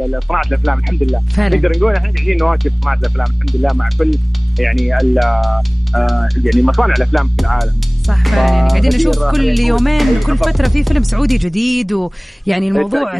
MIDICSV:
0, 0, Header, 1, 3, 480
1, 0, Start_track
1, 0, Tempo, 434783
1, 479, Time_signature, 4, 2, 24, 8
1, 12623, End_track
2, 0, Start_track
2, 0, Title_t, "Sub bass"
2, 0, Program_c, 0, 38
2, 0, Note_on_c, 0, 27, 86
2, 456, Note_off_c, 0, 27, 0
2, 477, Note_on_c, 0, 34, 88
2, 8136, Note_off_c, 0, 34, 0
2, 8159, Note_on_c, 0, 27, 100
2, 8861, Note_off_c, 0, 27, 0
2, 8877, Note_on_c, 0, 34, 100
2, 9820, Note_off_c, 0, 34, 0
2, 9839, Note_on_c, 0, 27, 95
2, 10781, Note_off_c, 0, 27, 0
2, 10799, Note_on_c, 0, 27, 100
2, 11501, Note_off_c, 0, 27, 0
2, 11519, Note_on_c, 0, 27, 98
2, 11981, Note_off_c, 0, 27, 0
2, 11999, Note_on_c, 0, 27, 102
2, 12623, Note_off_c, 0, 27, 0
2, 12623, End_track
3, 0, Start_track
3, 0, Title_t, "Drums"
3, 239, Note_on_c, 9, 42, 46
3, 349, Note_off_c, 9, 42, 0
3, 478, Note_on_c, 9, 42, 71
3, 589, Note_off_c, 9, 42, 0
3, 718, Note_on_c, 9, 42, 46
3, 829, Note_off_c, 9, 42, 0
3, 957, Note_on_c, 9, 42, 73
3, 1068, Note_off_c, 9, 42, 0
3, 1198, Note_on_c, 9, 42, 46
3, 1308, Note_off_c, 9, 42, 0
3, 1438, Note_on_c, 9, 42, 71
3, 1548, Note_off_c, 9, 42, 0
3, 1679, Note_on_c, 9, 42, 48
3, 1789, Note_off_c, 9, 42, 0
3, 1919, Note_on_c, 9, 42, 70
3, 2029, Note_off_c, 9, 42, 0
3, 2158, Note_on_c, 9, 42, 48
3, 2268, Note_off_c, 9, 42, 0
3, 2398, Note_on_c, 9, 42, 73
3, 2508, Note_off_c, 9, 42, 0
3, 2638, Note_on_c, 9, 42, 47
3, 2748, Note_off_c, 9, 42, 0
3, 2878, Note_on_c, 9, 42, 73
3, 2989, Note_off_c, 9, 42, 0
3, 3118, Note_on_c, 9, 42, 48
3, 3228, Note_off_c, 9, 42, 0
3, 3358, Note_on_c, 9, 42, 72
3, 3469, Note_off_c, 9, 42, 0
3, 3599, Note_on_c, 9, 42, 49
3, 3710, Note_off_c, 9, 42, 0
3, 3839, Note_on_c, 9, 42, 74
3, 3949, Note_off_c, 9, 42, 0
3, 4079, Note_on_c, 9, 42, 48
3, 4190, Note_off_c, 9, 42, 0
3, 4319, Note_on_c, 9, 42, 78
3, 4429, Note_off_c, 9, 42, 0
3, 4559, Note_on_c, 9, 42, 51
3, 4669, Note_off_c, 9, 42, 0
3, 4799, Note_on_c, 9, 42, 77
3, 4909, Note_off_c, 9, 42, 0
3, 5039, Note_on_c, 9, 42, 51
3, 5149, Note_off_c, 9, 42, 0
3, 5279, Note_on_c, 9, 42, 75
3, 5389, Note_off_c, 9, 42, 0
3, 5519, Note_on_c, 9, 42, 52
3, 5629, Note_off_c, 9, 42, 0
3, 5759, Note_on_c, 9, 42, 75
3, 5870, Note_off_c, 9, 42, 0
3, 6000, Note_on_c, 9, 42, 52
3, 6111, Note_off_c, 9, 42, 0
3, 6241, Note_on_c, 9, 42, 79
3, 6351, Note_off_c, 9, 42, 0
3, 6481, Note_on_c, 9, 42, 52
3, 6591, Note_off_c, 9, 42, 0
3, 6721, Note_on_c, 9, 42, 79
3, 6831, Note_off_c, 9, 42, 0
3, 6961, Note_on_c, 9, 42, 52
3, 7071, Note_off_c, 9, 42, 0
3, 7200, Note_on_c, 9, 42, 80
3, 7310, Note_off_c, 9, 42, 0
3, 7441, Note_on_c, 9, 42, 53
3, 7551, Note_off_c, 9, 42, 0
3, 7680, Note_on_c, 9, 42, 78
3, 7790, Note_off_c, 9, 42, 0
3, 7919, Note_on_c, 9, 42, 51
3, 8030, Note_off_c, 9, 42, 0
3, 8158, Note_on_c, 9, 36, 123
3, 8160, Note_on_c, 9, 42, 80
3, 8269, Note_off_c, 9, 36, 0
3, 8270, Note_off_c, 9, 42, 0
3, 8400, Note_on_c, 9, 42, 55
3, 8511, Note_off_c, 9, 42, 0
3, 8640, Note_on_c, 9, 42, 85
3, 8750, Note_off_c, 9, 42, 0
3, 8880, Note_on_c, 9, 42, 58
3, 8991, Note_off_c, 9, 42, 0
3, 9120, Note_on_c, 9, 38, 123
3, 9120, Note_on_c, 9, 42, 80
3, 9230, Note_off_c, 9, 38, 0
3, 9230, Note_off_c, 9, 42, 0
3, 9360, Note_on_c, 9, 42, 55
3, 9470, Note_off_c, 9, 42, 0
3, 9599, Note_on_c, 9, 42, 84
3, 9710, Note_off_c, 9, 42, 0
3, 9839, Note_on_c, 9, 46, 94
3, 9950, Note_off_c, 9, 46, 0
3, 10080, Note_on_c, 9, 42, 84
3, 10190, Note_off_c, 9, 42, 0
3, 10320, Note_on_c, 9, 42, 52
3, 10431, Note_off_c, 9, 42, 0
3, 10560, Note_on_c, 9, 42, 86
3, 10671, Note_off_c, 9, 42, 0
3, 10800, Note_on_c, 9, 42, 55
3, 10910, Note_off_c, 9, 42, 0
3, 11040, Note_on_c, 9, 38, 122
3, 11040, Note_on_c, 9, 42, 80
3, 11150, Note_off_c, 9, 38, 0
3, 11150, Note_off_c, 9, 42, 0
3, 11280, Note_on_c, 9, 42, 56
3, 11391, Note_off_c, 9, 42, 0
3, 11520, Note_on_c, 9, 42, 80
3, 11630, Note_off_c, 9, 42, 0
3, 11647, Note_on_c, 9, 36, 63
3, 11757, Note_off_c, 9, 36, 0
3, 11759, Note_on_c, 9, 36, 112
3, 11760, Note_on_c, 9, 46, 92
3, 11869, Note_off_c, 9, 36, 0
3, 11870, Note_off_c, 9, 46, 0
3, 11999, Note_on_c, 9, 36, 126
3, 11999, Note_on_c, 9, 42, 80
3, 12110, Note_off_c, 9, 36, 0
3, 12110, Note_off_c, 9, 42, 0
3, 12240, Note_on_c, 9, 42, 51
3, 12350, Note_off_c, 9, 42, 0
3, 12479, Note_on_c, 9, 42, 79
3, 12590, Note_off_c, 9, 42, 0
3, 12623, End_track
0, 0, End_of_file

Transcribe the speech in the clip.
صناعة الأفلام الحمد لله فعلا. نقدر نقول إحنا قاعدين نواكب صناعة الأفلام الحمد لله مع كل يعني يعني مصانع الأفلام في العالم صح فعلا يعني قاعدين نشوف كل يومين كل. فترة في فيلم سعودي جديد ويعني الموضوع.